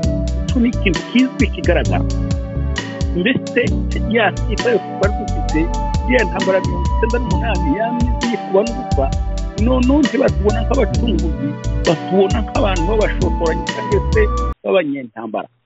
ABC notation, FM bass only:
X:1
M:4/4
L:1/16
Q:"Swing 16ths" 1/4=66
K:Bm
V:1 name="FM bass" clef=bass
B,,,2 z A,,, z2 B,,, B,,, A,,,2 C,, C,, z4 | B,,,2 z A,,, z2 F,,, F,,,3 A,,,2 z C,, ^A,,,2 | B,,,2 z A,,, z2 G,,, G,,,3 B,,,2 z D,, ^A,,,2 | B,,,2 z A,,, z2 F,,, F,,,3 A,,,2 z C,, ^A,,,2 |]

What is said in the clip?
icyo ni ikintu kizwi kigaragara. Mbese ya sifa yose twari dufite iriya ntambara mirongo icyenda n'umunani yamize yikuba n'ubusa noneho ntibatubona nk'abacunguzi batubona nk'abantu b'abashotoranyi cyangwa se b'abanyentambara.